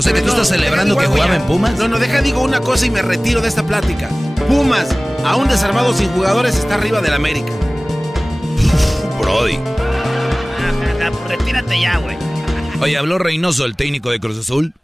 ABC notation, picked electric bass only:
X:1
M:4/4
L:1/8
Q:1/4=111
K:Cdor
V:1 name="Picked electric bass" clef=bass
C,, C, C,, C, C,, C, C,, C, | B,,, B,, B,,, B,, E,, E, E,, E, | C,, C, C,, C, C,, C, C,, C, | B,,, B,, B,,, B,, E,, E, E,, E, |
C,, C, C,, C, C,, C, C,, C, | B,,, B,, B,,, B,, E,, E, E,, E, |]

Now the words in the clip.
O sea que tú no. estás celebrando Deja, que jugaba ya. en Pumas. No, no, deja, digo una cosa y me retiro de esta plática. Pumas, aún desarmado sin jugadores, está arriba del América. Uf, Brody. Ajá, ajá, pues retírate ya, güey. Oye, habló Reynoso, el técnico de Cruz Azul.